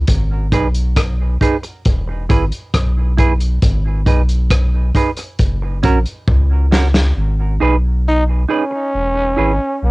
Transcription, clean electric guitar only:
0.52 0.66 D#4 medium
0.52 0.67 G#4 medium
0.52 0.67 B4 medium
1.41 1.55 D#4 medium
1.41 1.56 G#4 medium
1.41 1.56 B4 medium
1.63 muted clean electric guitar stroke soft
2.08 muted clean electric guitar stroke soft
2.29 2.43 E4 medium
2.29 2.44 G#4 medium
2.29 2.44 B4 medium
3.18 3.32 E4 medium
3.18 3.33 G#4 medium
3.18 3.33 B4 medium
4.06 4.20 D#4 medium
4.06 4.21 G#4 medium
4.06 4.21 B4 medium
4.95 5.09 D#4 medium
4.95 5.10 G#4 medium
4.95 5.10 B4 medium
5.17 muted clean electric guitar stroke soft
5.62 muted clean electric guitar stroke soft
5.83 5.97 C#4 medium
5.83 5.98 F#4 medium
5.83 5.98 A#4 medium
6.71 6.86 C#4 medium
6.71 6.86 F#4 medium
6.71 6.87 A#4 medium
7.60 7.75 D#4 medium
7.60 7.75 G#4 medium
7.60 7.75 B4 loud
8.49 8.63 D#4 medium
8.49 8.63 G#4 medium
8.49 8.64 B4 medium
8.71 muted clean electric guitar stroke soft
9.15 muted clean electric guitar stroke soft
9.37 9.51 E4 medium
9.37 9.52 G#4 medium
9.37 9.52 B4 medium

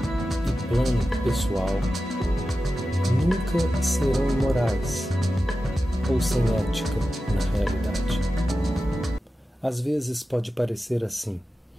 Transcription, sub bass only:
0.03 0.15 B1 loud
0.47 0.55 B1 loud
0.73 1.08 F#1 loud
1.12 1.41 B1 medium
1.40 1.84 F#1 medium
1.82 1.92 A1 loud
2.22 2.34 F#1 medium
2.64 2.74 F#1 loud
2.92 3.26 F#2 loud
3.31 3.53 F#1 medium
3.58 4.03 C#2 medium
4.01 4.36 F#1 loud
4.40 4.52 F#1 medium
4.83 4.92 F#1 medium
5.10 5.45 F#2 loud
5.49 5.71 F#1 medium
5.77 6.21 C#2 medium
6.19 6.54 F#1 medium
6.58 6.70 B1 medium
7.01 7.10 B1 medium
7.28 7.63 F#1 loud
7.67 7.89 B1 medium
7.94 8.38 F#1 medium
8.37 8.72 B1 medium
8.76 8.88 B1 loud

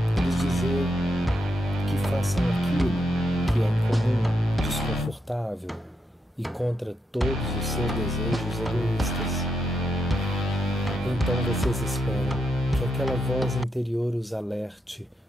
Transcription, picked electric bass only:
0.00 0.13 A1 medium
0.17 1.23 F1 medium
1.28 2.34 G1 medium
2.38 3.44 F1 medium
3.49 4.55 A1 medium
4.58 4.98 D1 loud
7.21 8.28 D1 medium
8.32 8.96 A1 medium
9.00 10.06 F1 medium
10.11 11.17 G1 medium
11.21 11.60 F1 medium
11.63 12.69 C2 medium
12.73 13.64 C2 medium

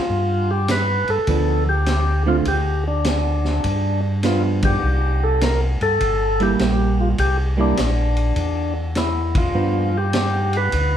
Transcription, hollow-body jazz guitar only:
1.28 1.64 F3 medium
1.28 1.64 B3 medium
1.28 1.64 D4 medium
2.26 2.44 D3 medium
2.26 2.44 A3 medium
2.26 2.44 C4 medium
2.26 2.45 F4 medium
4.23 4.82 F3 medium
4.23 4.83 B3 medium
4.23 4.83 D4 medium
6.40 7.15 G3 medium
6.40 7.15 A#3 medium
6.40 7.15 E4 medium
7.57 7.75 G3 medium
7.57 7.76 A#3 medium
7.57 7.76 E4 medium
9.54 9.90 F3 medium
9.54 9.90 B3 medium
9.54 9.91 D4 medium

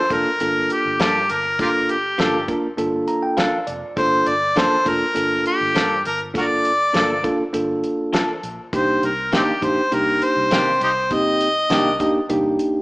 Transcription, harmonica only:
0.00 0.14 C5 medium
0.13 0.74 A#4 medium
0.72 1.01 G4 medium
1.03 1.32 G4 medium
1.31 1.60 A#4 medium
1.61 1.69 F4 medium
1.61 1.69 G4 medium
1.61 1.92 A#4 medium
1.91 2.49 G4 medium
3.98 4.30 C5 medium
4.28 4.60 D5 medium
4.59 4.90 C5 medium
4.88 5.47 A#4 medium
5.47 6.02 G4 medium
6.07 6.20 A#4 medium
6.37 6.45 F#4 medium
6.37 6.45 A#4 medium
6.37 7.51 D5 medium
8.75 9.06 C5 medium
9.05 9.34 A#4 medium
9.35 9.42 C4 medium
9.35 9.43 D#4 medium
9.35 9.66 G4 medium
9.65 9.95 C5 medium
9.94 10.25 A#4 medium
10.24 10.82 C5 medium
10.84 10.92 D#4 medium
10.84 10.90 G4 medium
10.84 11.15 C5 medium
11.13 12.31 D#5 loud

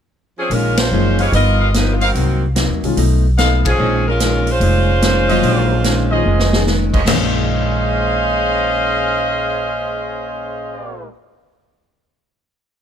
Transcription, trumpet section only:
1.19 1.57 G4 medium
1.19 1.57 B4 medium
1.19 1.57 D#5 medium
1.19 1.57 F5 medium
1.60 1.69 G4 medium
1.60 1.69 B4 medium
1.60 1.70 D#5 medium
1.60 1.69 F5 medium
2.01 2.10 A#4 medium
2.01 2.11 C5 medium
2.01 2.10 D#5 medium
2.01 2.11 F5 medium
3.38 3.79 A4 medium
3.38 3.79 B4 medium
3.38 3.77 D#5 medium
3.38 3.79 F5 medium
3.78 3.97 G#4 medium
3.78 3.97 C5 medium
3.78 3.97 C#5 medium
3.78 3.97 D#5 medium
5.28 5.81 C#4 medium
5.28 5.81 G#4 medium
5.28 5.81 C5 medium
5.28 5.81 D#5 medium
6.11 6.63 C#4 medium
6.11 6.63 G#4 medium
6.11 6.63 C5 medium
6.11 6.63 D#5 medium
6.93 7.03 A#3 medium
6.93 7.03 G#4 medium
6.93 7.03 C5 medium
6.93 7.03 C#5 medium
6.93 7.03 D#5 medium
7.07 11.09 C#4 medium
7.07 11.09 G#4 medium
7.07 11.09 C5 medium
7.07 11.09 D#5 medium

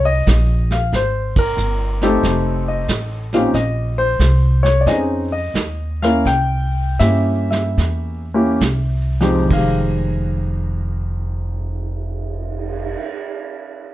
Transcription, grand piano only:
0.05 0.72 D#5 medium
0.72 0.91 F5 medium
0.96 1.34 C5 medium
1.39 2.04 A#4 medium
2.03 2.84 A3 medium
2.03 2.85 C4 medium
2.03 2.84 D#4 medium
2.03 2.85 G4 medium
2.03 3.29 A4 medium
2.68 3.28 D#5 medium
3.34 3.52 A#2 medium
3.34 3.52 C4 medium
3.34 3.52 C#4 soft
3.34 3.52 D#4 medium
3.34 3.53 G4 medium
3.34 3.39 F5 medium
3.54 3.99 D#5 medium
3.98 4.66 C5 medium
4.63 4.81 C#5 medium
4.81 4.86 D5 medium
4.87 5.27 C4 soft
4.87 5.27 C#4 soft
4.87 5.28 D#4 medium
4.87 5.27 G#4 medium
4.87 4.97 D#5 medium
5.32 6.04 D#5 medium
6.02 6.24 A#3 soft
6.02 6.24 C#4 soft
6.02 6.24 E4 medium
6.02 6.24 A#4 medium
6.02 6.26 F5 medium
6.27 6.96 G5 medium
6.99 8.22 A#3 soft
6.99 8.22 C#4 soft
6.99 8.22 E4 soft
6.99 8.22 G4 soft
6.99 7.49 E5 medium
7.51 9.16 E5 medium
8.34 8.59 A#3 medium
8.34 8.59 C#4 medium
8.34 8.59 E4 medium
8.34 8.59 G4 medium
9.21 9.44 F2 medium
9.21 9.48 G#3 soft
9.21 9.48 C4 medium
9.21 9.48 D#4 medium
9.21 9.49 G4 medium
9.46 12.93 F2 soft
9.50 12.97 D#3 soft
9.50 12.96 F5 medium
9.54 13.02 G#3 soft
9.54 13.05 G4 medium

